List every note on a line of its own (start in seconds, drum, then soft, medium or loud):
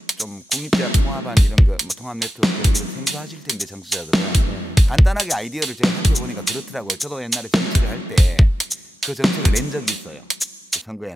0.09 closed hi-hat medium
0.20 shaker medium
0.52 open hi-hat medium
0.52 shaker medium
0.73 snare loud
0.94 kick medium
0.94 closed hi-hat medium
1.37 kick loud
1.37 open hi-hat medium
1.58 kick loud
1.79 closed hi-hat medium
1.90 shaker medium
2.22 open hi-hat medium
2.43 snare loud
2.64 kick medium
2.64 closed hi-hat medium
2.75 shaker medium
3.07 open hi-hat medium
3.07 shaker medium
3.49 closed hi-hat medium
3.60 shaker medium
3.92 open hi-hat medium
3.92 shaker medium
4.13 snare loud
4.35 kick medium
4.35 closed hi-hat medium
4.77 kick loud
4.77 open hi-hat medium
4.98 kick loud
5.20 closed hi-hat medium
5.30 shaker medium
5.62 open hi-hat medium
5.83 snare loud
6.05 kick medium
6.05 closed hi-hat medium
6.15 shaker medium
6.47 open hi-hat medium
6.47 shaker medium
6.90 closed hi-hat medium
7.01 shaker medium
7.33 open hi-hat medium
7.33 shaker medium
7.54 snare loud
7.75 kick medium
7.75 closed hi-hat medium
8.18 kick loud
8.18 open hi-hat medium
8.39 kick loud
8.60 closed hi-hat medium
8.71 shaker medium
9.03 open hi-hat medium
9.24 snare loud
9.45 kick medium
9.45 closed hi-hat medium
9.56 shaker medium
9.88 open hi-hat loud
9.88 shaker medium
10.30 closed hi-hat medium
10.41 shaker medium
10.73 open hi-hat medium
10.73 shaker medium